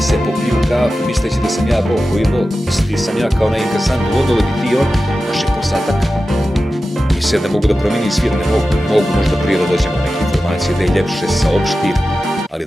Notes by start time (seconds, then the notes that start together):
Already playing: A3 F4 C5
0.08 D2 D3 A3 C4 F4 A4, kick, closed hi-hat, low conga
0.23 muted clean electric guitar stroke
0.35 muted clean electric guitar stroke, open hi-hat, high conga
0.50 C2 A3 C4 F4 C5, closed hi-hat
0.63 D2, muted clean electric guitar stroke, kick, snare, closed hi-hat
0.77 A3 C4 F4 A4, muted conga, high conga
0.89 A3 C4 F4 A4, open hi-hat
1.04 muted clean electric guitar stroke, closed hi-hat, low conga
1.16 muted clean electric guitar stroke, kick, closed hi-hat
1.32 C2, muted clean electric guitar stroke
1.43 A3 C4 F4 A4 F5, open hi-hat
1.58 D2, muted clean electric guitar stroke, closed hi-hat, high conga
1.70 F2 D5, muted clean electric guitar stroke, kick, snare, closed hi-hat
1.85 A3 C4 F4 A4, high conga
1.97 F#1 A3 C4 F4 A4 C5, open hi-hat
2.12 muted clean electric guitar stroke, closed hi-hat, low conga
2.22 G1 D3 G3 A3 D4 F4 A#4, kick, closed hi-hat, low conga
2.31 A#3
2.38 muted clean electric guitar stroke, muted conga
2.51 muted clean electric guitar stroke, open hi-hat, high conga
2.66 F1 G3 D4 F4 C5, closed hi-hat
2.78 G1, muted clean electric guitar stroke, kick, snare, closed hi-hat, muted conga
2.93 G3 D4 F4 A#4, high conga
3.05 G3 D4 F4 A#4, open hi-hat
3.19 muted clean electric guitar stroke, closed hi-hat, low conga
3.31 F1 D4 A#4 G5, muted clean electric guitar stroke, kick, closed hi-hat
3.47 muted clean electric guitar stroke
3.58 G3 D4 F4 A#4, open hi-hat
3.72 muted clean electric guitar stroke, closed hi-hat, high conga
3.86 F1, muted clean electric guitar stroke, kick, snare, closed hi-hat
4.00 G3 D4 F4 A#4, muted conga, high conga
4.12 F#1 G3 D4 F4 A#4, open hi-hat
4.26 muted clean electric guitar stroke, closed hi-hat, low conga
4.39 G1 D3 G3 A3 D4 F4 A#4, kick, closed hi-hat, muted conga, low conga
4.47 A#3
4.54 muted clean electric guitar stroke, snare
4.66 muted clean electric guitar stroke, open hi-hat, high conga
4.81 F1 G3 D4 F4 C5, closed hi-hat
4.93 G1, muted clean electric guitar stroke, kick, snare, closed hi-hat
5.08 G3 D4 F4 A#4, high conga
5.20 G3 D4 F4 A#4, open hi-hat
5.35 muted clean electric guitar stroke, closed hi-hat, low conga
5.47 muted clean electric guitar stroke, kick, closed hi-hat
5.63 F1, muted clean electric guitar stroke
5.75 G3 D4 F4 A#4 G5, open hi-hat
5.89 G1 F5, muted clean electric guitar stroke, closed hi-hat, high conga
6.02 A1 D5, kick, snare, closed hi-hat
6.16 muted clean electric guitar stroke, high conga
6.28 C#2 D3 G3 A#3 D4 F4 A#4 C5, open hi-hat
6.43 muted clean electric guitar stroke, closed hi-hat, low conga
6.55 D2 D3 F3 A3 C4 D4 F4 A4, kick, closed hi-hat, muted conga, low conga
6.69 muted clean electric guitar stroke, snare, muted conga
6.82 muted clean electric guitar stroke, open hi-hat, high conga
6.96 C2 F3 C4 D4 C5, closed hi-hat
7.09 D2, muted clean electric guitar stroke, kick, snare, closed hi-hat, muted conga
7.24 F3 C4 D4 A4, high conga
7.36 F3 C4 D4 A4, open hi-hat
7.50 muted clean electric guitar stroke, closed hi-hat, low conga
7.62 C2 D4 C5 F5, muted clean electric guitar stroke, kick, closed hi-hat, muted conga
7.76 muted clean electric guitar stroke
7.89 F3 C4 D4 A4, open hi-hat
8.05 muted clean electric guitar stroke, closed hi-hat, high conga
8.17 C2, muted clean electric guitar stroke, kick, snare, closed hi-hat
8.31 F3 C4 D4 A4, muted conga, high conga
8.43 C#2 F3 C4 D4 A4, open hi-hat
8.59 muted clean electric guitar stroke, closed hi-hat, low conga
8.70 D2 D3 F3 A3 C4 D4 F4 A4, kick, closed hi-hat, muted conga, low conga
8.86 muted clean electric guitar stroke, snare, muted conga
8.98 muted clean electric guitar stroke, open hi-hat, high conga
9.14 C2 F3 C4 D4 C5, closed hi-hat
9.26 D2, muted clean electric guitar stroke, kick, snare, closed hi-hat, muted conga
9.40 F3 C4 D4 A4, muted conga, high conga
9.52 F3 C4 D4 A4, open hi-hat
9.67 muted clean electric guitar stroke, closed hi-hat, low conga
9.78 muted clean electric guitar stroke, kick, closed hi-hat, muted conga
9.94 C2, muted clean electric guitar stroke, muted conga
10.06 F3 C4 D4 A4, open hi-hat
10.21 D2, muted clean electric guitar stroke, closed hi-hat, high conga
10.33 F2 C5, muted clean electric guitar stroke, kick, snare, closed hi-hat, muted conga
10.48 F3 C4 D4 A4, high conga
10.60 F#1 F3 C4 D4 A4, open hi-hat
10.75 muted clean electric guitar stroke, closed hi-hat, low conga
10.85 G1 D3 F3 G3 A#3 D4 F4 G4 A#4 G5, kick, closed hi-hat, muted conga, low conga
11.02 muted clean electric guitar stroke, muted conga
11.14 muted clean electric guitar stroke, open hi-hat, high conga
11.29 F1 F3 A#3 D4 A4, closed hi-hat
11.42 G1, muted clean electric guitar stroke, kick, snare, closed hi-hat
11.55 F3 A#3 D4 G4, high conga
11.69 F3 A#3 D4 G4, open hi-hat
11.83 muted clean electric guitar stroke, closed hi-hat, low conga
11.95 F1, muted clean electric guitar stroke, kick, closed hi-hat
12.10 muted clean electric guitar stroke, muted conga
12.23 F3 A#3 D4 G4, open hi-hat
12.37 muted clean electric guitar stroke, closed hi-hat, high conga